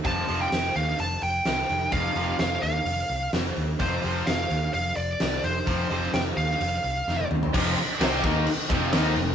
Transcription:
<<
  \new Staff \with { instrumentName = "Lead electric guitar" } { \time 4/4 \key c \dorian \tempo 4 = 128 a''8. g''8. f''8 a''8 g''4. | f''4 f''8 f''4. r4 | c''4 f''4 f''8 d''4 c''8~ | c''4 g''8 f''2 r8 |
r1 | }
  \new Staff \with { instrumentName = "Overdriven electric guitar" } { \clef bass \time 4/4 \key c \dorian r1 | r1 | r1 | r1 |
<f, c f>8 r8 <c g c'>8 <ees bes ees'>8 r8 <f, c f>8 <ees bes ees'>8 <f, c>8 | }
  \new Staff \with { instrumentName = "Distorted electric guitar" } { \clef bass \time 4/4 \key c \dorian <f, c f>8 <f, c f>8 r2. | <f, c f>8 <f, c f>8 r2. | <f, c f>8 <f, c f>8 r2. | <f, c f>8 <f, c f>8 r2. |
<f, c f>8 r8 <c g c'>8 <ees bes ees'>8 r8 <f, c f>8 <ees bes ees'>8 <f, c>8 | }
  \new Staff \with { instrumentName = "Overdriven electric guitar" } { \clef bass \time 4/4 \key c \dorian <f, c f>8 <f, c f>8 r2. | <f, c f>8 <f, c f>8 r2. | <f, c f>8 <f, c f>8 r2. | <f, c f>8 <f, c f>8 r2. |
<f, c f>8 r8 <c g c'>8 <ees bes ees'>8 r8 <f, c f>8 <ees bes ees'>8 <f, c>8 | }
  \new Staff \with { instrumentName = "Picked electric bass" } { \clef bass \time 4/4 \key c \dorian f,,8 f,,8 f,,8 ees,8 f,,8 f,,8 c,8 f,,8 | f,,8 f,,8 f,,8 ees,8 f,,8 c,8 f,,8 ees,8 | f,,8 f,,8 f,,8 ees,8 f,,8 f,,8 c,8 f,,8 | f,,8 f,,8 f,,8 ees,8 f,,8 c,8 f,,8 ees,8 |
f,,8 r8 c,8 ees,8 r8 f,,8 ees,8 f,,8 | }
  \new DrumStaff \with { instrumentName = "Drums" } \drummode { \time 4/4 <hho bd>8 hho8 <hho sn>8 hho16 sn16 hho8 hho8 <hho sn>8 hho8 | <hho bd>8 hho8 <hho sn>8 hho8 hho8 hho8 <hho sn>8 hho8 | <hho bd>8 hho8 <hho sn>8 hho8 hho8 hho8 <hho sn>8 hho8 | <hho bd>8 hho8 <hho sn>8 hho16 sn16 hho8 hho8 sn16 tommh16 toml16 tomfh16 |
<cymc bd>8 cymc8 <cymc sn>8 <cymc bd>8 cymc8 <cymc bd sn>8 <cymc sn>8 cymc8 | }
>>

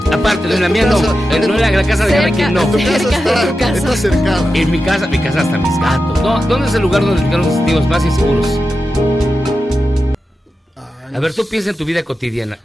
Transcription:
<<
  \new Staff \with { instrumentName = "Tine electric piano" } { \time 4/4 \key f \minor \tempo 4 = 118 ees'''8 r4. c'''2~ | c'''16 r2. r8. | r2. bes''16 ees'''8.~ | ees'''8. r2 r8. c'''8~ |
c'''8 r2. r8 | }
  \new Staff \with { instrumentName = "String section" } { \time 4/4 \key f \minor <ees' bes' g'' aes''>1 | <des' aes''>1 | <f' c'' aes''>1 | <ees' aes' bes' g''>1~ |
<ees' aes' bes' g''>1 | }
  \new Staff \with { instrumentName = "Nylon-string guitar" } { \time 4/4 \key f \minor << { <bes ees' aes'>4. <bes ees' aes'>4 <bes ees' aes'>4. | <aes des' f'>4 <aes des' f'>4 r8 <aes des' f'>8 <aes des' f'>4 | <f c' ees'>8 <f c' ees'>2 <f c' ees'>4. | <f bes ees'>4. <f bes ees'>4 <f bes ees'>4. |
<bes ees' aes'>4. <bes ees' aes'>4 <bes ees' aes'>4. | } \\ { f2 c2 | bes,2 f,2 | aes,2 ees2 | aes,2 aes,2 |
f2 c2 | } >> }
  \new Staff \with { instrumentName = "Upright bass" } { \clef bass \time 4/4 \key f \minor f,4. c,8 c,8 r8 c,4 | bes,,4. f,8 f,8 r8 bes,,4 | aes,,4. ees,8 ees,8 r8 ees,4 | aes,,4. c,8 c,8 r8 c,4 |
f,,4. c,8 c,8 r8 c,4 | }
  \new DrumStaff \with { instrumentName = "Drums" } \drummode { \time 4/4 <hh bd>8 <hh ss>8 hh8 <hh bd>8 <hh bd>8 <hh ss>8 hh8 <hh bd>8 | <hh bd ss>8 hh8 <hh ss>8 <hh bd>8 <hh bd>8 hh8 <hh ss>8 <hh bd>8 | <hh bd>8 <hh ss>8 hh8 <hh bd>8 <hh bd>8 <hh ss>8 hh8 <hh bd>8 | <hh bd ss>8 hh8 <hh ss>8 <hh bd>8 <hh bd>8 hh8 <hh ss>8 <hh bd>8 |
<hh bd>8 <hh ss>8 hh8 <hh bd>8 <hh bd>8 <hh ss>8 hh8 <hh bd>8 | }
>>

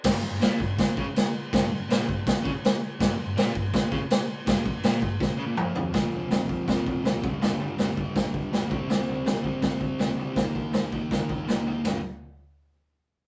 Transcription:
<<
  \new Staff \with { instrumentName = "Distorted electric guitar" } { \clef bass \time 4/4 \key g \minor \tempo 4 = 163 g,8 r16 g,16 bes,8 g,8 r8 cis16 r4 r16 | g,8 r16 g,16 bes,8 g,8 r8 cis16 r4 r16 | g,8 r16 g,16 bes,8 g,8 r8 cis16 r4 r16 | g,8 r16 g,16 bes,8 g,8 r8 cis16 bes,16 f,4 |
<f, c f>4 <f, c f>8 <c f>8 <f, c f>4 <f, c f>8 <g, d g>8 | <g, d g>4 <g, d g>8 <d g>8 <g, d g>4 <g, d g>8 <c g c'>8 | <c g c'>4 <c g c'>8 <g c'>8 <c g c'>4 <c g c'>8 <g c'>8 | <ees bes ees'>4 <ees bes ees'>8 <bes ees'>8 <ees bes ees'>4 <ees bes ees'>8 <bes ees'>8 |
<g, d g>8 r2. r8 | }
  \new DrumStaff \with { instrumentName = "Drums" } \drummode { \time 4/4 <cymc bd sn>4 <cymc sn>8 bd8 <cymc bd sn>8 bd8 <cymc sn>4 | <cymc bd sn>4 <cymc sn>8 bd8 <cymc bd sn>8 bd8 <cymc sn>4 | <cymc bd sn>4 <cymc sn>8 bd8 <cymc bd sn>8 bd8 <cymc sn>4 | <cymc bd sn>8 bd8 <cymc sn>8 bd8 <bd sn>4 toml8 tomfh8 |
<bd sn tomfh>8 tomfh8 <sn tomfh>8 <bd tomfh>8 <bd sn tomfh>8 <bd tomfh>8 <sn tomfh>8 <bd tomfh>8 | <sn tomfh>8 tomfh8 <sn tomfh>8 <bd tomfh>8 <bd sn tomfh>8 <bd tomfh>8 <sn tomfh>8 <bd tomfh>8 | <sn tomfh>8 tomfh8 <sn tomfh>8 <bd tomfh>8 <bd sn tomfh>8 <bd tomfh>8 <sn tomfh>8 tomfh8 | <bd sn tomfh>8 <bd tomfh>8 <sn tomfh>8 <bd tomfh>8 <bd sn tomfh>8 <bd tomfh>8 <sn tomfh>8 tomfh8 |
<rb sn tomfh>4 r4 r4 r4 | }
>>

